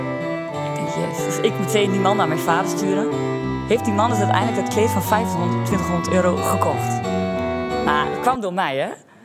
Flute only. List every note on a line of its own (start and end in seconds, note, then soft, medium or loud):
0.04 0.38 D5 medium
0.36 0.53 E5 soft
0.52 1.00 D5 medium
1.01 1.07 C5 medium
1.17 1.44 B4 medium
1.67 1.83 A4 medium
1.82 2.32 G4 medium
2.31 2.48 F4 medium
2.46 2.65 G4 medium
2.63 2.81 F4 medium
2.79 3.13 A4 medium
3.11 3.53 G4 medium
3.76 4.06 G5 medium
4.08 4.40 F#5 medium
4.41 4.73 G5 medium
4.73 5.04 A5 medium
5.05 5.39 A#5 medium
5.38 5.70 B5 medium
5.71 6.36 C#6 medium
6.37 6.72 E5 medium
6.70 7.03 F#5 medium
7.03 7.68 E5 medium
7.68 7.84 F#5 medium
7.85 8.20 G5 medium
8.19 8.35 A5 medium